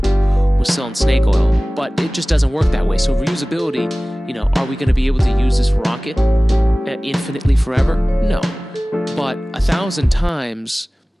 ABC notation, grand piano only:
X:1
M:4/4
L:1/16
Q:"Swing 16ths" 1/4=93
K:Dm
V:1 name="Grand piano"
[G,=B,DFG]6 [G,A,^CEG]2 [G,A,CEG]6- [G,A,CEG] z | [F,A,DFA]6 z [F,A,DFA]8 z | [G,=B,DFG]6 [G,A,^CEG]2 [G,A,CEG]6- [G,A,CEG] z | [F,A,DFA]6 z [F,A,DFA]8 z |]